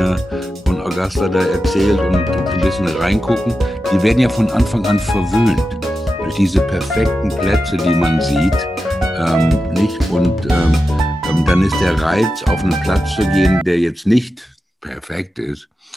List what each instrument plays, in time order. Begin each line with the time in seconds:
Already playing: upright bass G#1, nylon-string guitar C#4 F4 G#4, steel pan C#5
0.06 closed hi-hat
0.17 kick, closed hi-hat
0.31 upright bass F2, nylon-string guitar C#4 F4 G#4
0.42 closed hi-hat
0.55 closed hi-hat
0.66 upright bass F#2, nylon-string guitar C#4 F#4 A#4, kick, closed hi-hat
0.91 cross-stick, closed hi-hat
1.04 upright bass F#2, closed hi-hat
1.15 nylon-string guitar C#4 F#4 A#4, steel pan G#4, kick, closed hi-hat
1.34 steel pan A#4
1.40 nylon-string guitar C#4 F#4 A#4, cross-stick, closed hi-hat
1.49 steel pan B4
1.54 upright bass F#2, closed hi-hat
1.64 steel pan A#4, kick, snare
1.77 upright bass C#2, snare
1.84 steel pan B4
1.89 nylon-string guitar C#4 F#4 A#4, high tom
1.98 steel pan C#5
2.03 high tom
2.14 upright bass D#2, steel pan D#5, kick, mid tom
2.27 nylon-string guitar C#4 F#4 A#4, steel pan C#5, mid tom
2.38 upright bass C#2, floor tom
2.46 steel pan D#5
2.52 floor tom
2.62 upright bass B1, nylon-string guitar D#4 F#4 B4, steel pan C#5, kick, closed hi-hat
2.87 cross-stick, closed hi-hat
2.95 steel pan B4
3.01 upright bass B1, closed hi-hat
3.12 nylon-string guitar D#4 F#4 G#4, kick, closed hi-hat
3.28 steel pan C#5
3.36 nylon-string guitar D#4 F#4 G#4, closed hi-hat
3.50 upright bass B1, closed hi-hat
3.60 steel pan B4, kick, closed hi-hat
3.75 upright bass F#2
3.84 nylon-string guitar D#4 F#4 B4, steel pan C#5, cross-stick, closed hi-hat
3.94 steel pan C#5
3.99 steel pan C#5, closed hi-hat
4.08 steel pan C#5, kick, closed hi-hat
4.17 steel pan C#5
4.24 upright bass B1, nylon-string guitar D#4 F#4 B4, steel pan C#5
4.31 steel pan C#5
4.35 steel pan C#5, closed hi-hat
4.46 steel pan C#5, closed hi-hat
4.59 upright bass G#1, nylon-string guitar D#4 G#4 B4, kick, closed hi-hat
4.84 steel pan D#5, cross-stick, closed hi-hat
4.98 upright bass G#1, closed hi-hat
5.07 nylon-string guitar D#4 G#4 B4, steel pan G#5, kick, closed hi-hat
5.32 nylon-string guitar D#4 G#4 B4, steel pan G#5, closed hi-hat
5.46 upright bass G#1, closed hi-hat
5.58 steel pan B4, kick, closed hi-hat
5.71 upright bass D#2
5.82 nylon-string guitar D#4 G#4 C#5, steel pan C#5, cross-stick, closed hi-hat
5.96 closed hi-hat
6.07 steel pan D#5, kick, closed hi-hat
6.18 upright bass G#1, nylon-string guitar D#4 G#4 B4
6.32 closed hi-hat
6.45 closed hi-hat
6.56 upright bass C#2, nylon-string guitar F4 G#4 C#5, steel pan C#5, kick, closed hi-hat
6.81 cross-stick, closed hi-hat
6.90 steel pan F5
6.94 upright bass C#2, closed hi-hat
7.05 nylon-string guitar F4 G#4 A#4, steel pan C#5, kick, closed hi-hat
7.30 nylon-string guitar F4 G#4 A#4, closed hi-hat
7.39 steel pan D#5
7.43 upright bass C#2, closed hi-hat
7.53 steel pan F5, kick, closed hi-hat
7.68 upright bass G#1
7.79 nylon-string guitar F4 G#4 C#5, cross-stick, closed hi-hat
7.86 steel pan D#5
7.93 closed hi-hat
8.03 steel pan F#5, kick, closed hi-hat
8.17 upright bass C#2, nylon-string guitar F4 G#4 C#5
8.28 closed hi-hat
8.36 steel pan F5
8.42 closed hi-hat
8.52 upright bass F#2, nylon-string guitar F#4 A#4 C#5, steel pan D#5, kick, closed hi-hat
8.77 cross-stick, closed hi-hat
8.85 steel pan C#5
8.90 upright bass F#2, closed hi-hat
9.01 nylon-string guitar F#4 A#4 D#5, steel pan F#5, kick, closed hi-hat
9.27 nylon-string guitar F#4 A#4 D#5, cross-stick, closed hi-hat
9.33 steel pan E5
9.40 upright bass A#1, closed hi-hat
9.51 upright bass A1, nylon-string guitar E4 A4 C#5, kick, closed hi-hat
9.65 upright bass E2
9.75 nylon-string guitar E4 A4 B4, cross-stick, closed hi-hat
9.89 closed hi-hat
10.00 upright bass F#2, kick, snare
10.14 nylon-string guitar E4 A4 C#5
10.25 upright bass E2, mid tom
10.38 floor tom
10.50 upright bass D2, nylon-string guitar D4 F#4 A4, steel pan F#5, kick, crash
10.63 upright bass D2
10.74 cross-stick, closed hi-hat
10.87 nylon-string guitar D4 F#4 B4, closed hi-hat
10.99 steel pan A5, kick, closed hi-hat
11.23 upright bass D2, nylon-string guitar D4 F#4 B4, steel pan B5, closed hi-hat
11.37 closed hi-hat
11.48 steel pan C#6, kick, closed hi-hat
11.72 nylon-string guitar D4 F#4 B4, steel pan B5, cross-stick, closed hi-hat
11.86 closed hi-hat
11.97 kick, closed hi-hat
12.10 nylon-string guitar D4 F#4 B4
12.22 steel pan A5, closed hi-hat
12.36 closed hi-hat
12.46 upright bass D2, nylon-string guitar B3 D4 G4, steel pan G5, kick, closed hi-hat
12.61 upright bass D2
12.71 steel pan G5, cross-stick, closed hi-hat
12.81 steel pan G5, closed hi-hat
12.85 nylon-string guitar B3 D4 A4, steel pan G5
12.94 steel pan G5, kick, closed hi-hat
13.03 steel pan G5
13.11 steel pan G5
13.15 flute E5, steel pan G5
13.20 upright bass D2, nylon-string guitar B3 D4 G4, flute D5, closed hi-hat
13.25 steel pan G5
13.32 steel pan G5, closed hi-hat
13.41 steel pan G5
13.45 flute E5, steel pan G5, kick, closed hi-hat
13.55 steel pan G5